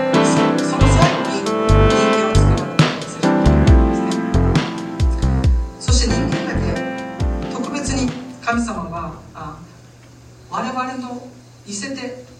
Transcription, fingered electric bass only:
0.81 0.96 G1 loud
1.69 1.85 G1 medium
2.35 2.51 G1 medium
3.46 3.61 D2 loud
4.34 4.49 F1 loud
5.22 5.38 C2 medium
6.10 6.26 A1 medium
6.54 6.70 F1 medium
7.87 8.02 G1 medium
8.75 9.41 F1 medium
9.41 9.57 G1 medium
10.51 10.67 D2 medium

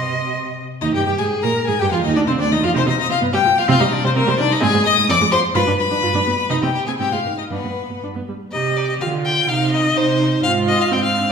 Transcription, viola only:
0.00 0.58 D#5 medium
0.82 0.94 D#4 medium
0.95 1.06 G4 medium
1.07 1.12 G4 medium
1.20 1.45 G#4 medium
1.43 1.67 A#4 medium
1.68 1.73 G#4 medium
1.81 1.85 G4 loud
1.93 2.04 F4 medium
2.05 2.18 D#4 medium
2.16 2.28 D4 medium
2.29 2.39 C4 loud
2.40 2.45 D4 medium
2.52 2.57 D#4 loud
2.63 2.68 F4 loud
2.74 2.79 D#4 medium
2.86 2.91 C4 medium
3.09 3.14 C4 medium
3.21 3.26 B3 loud
3.33 3.38 G3 medium
3.45 3.49 F3 medium
3.68 3.73 C4 loud
3.81 3.85 G3 medium
4.04 4.08 G3 medium
4.16 4.20 C4 loud
4.27 4.31 G3 medium
4.38 4.43 D#3 loud
4.61 4.66 C4 loud
4.73 4.78 G#3 medium
4.97 5.02 G#3 medium
5.08 5.13 C4 loud
5.21 5.26 G#3 medium
5.32 5.36 F3 medium
5.55 5.60 F4 loud
5.67 5.72 D4 medium
5.91 5.96 D4 medium
6.02 6.07 F4 medium
6.14 6.19 D4 medium
6.27 6.31 B3 medium
6.50 6.55 D#4 medium
6.63 6.67 C4 medium
6.88 6.93 C4 medium
7.00 7.05 C4 medium
7.13 7.18 G#3 medium
7.26 7.31 D#3 medium
7.52 7.57 D4 medium
7.65 7.70 B3 soft
7.90 7.95 B3 soft
8.03 8.08 D4 medium
8.15 8.20 B3 medium
8.29 8.34 G3 medium
8.54 9.03 G4 medium
9.02 9.51 F4 medium
9.49 10.43 D#4 medium
10.44 10.93 F4 loud
10.91 11.32 C4 medium

